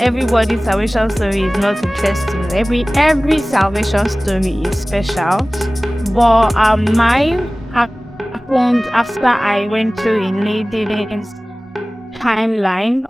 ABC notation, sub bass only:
X:1
M:4/4
L:1/16
Q:"Swing 16ths" 1/4=135
K:G#m
V:1 name="Sub bass" clef=bass
C,,4 C,,2 G,,,8 z2 | C,,4 C,,2 G,,,8 z2 | C,,4 C,,2 G,,,8 z2 | C,,4 C,,2 G,,,4- G,,, G,,, F,,2 C,,2 |
z16 | z16 | z16 |]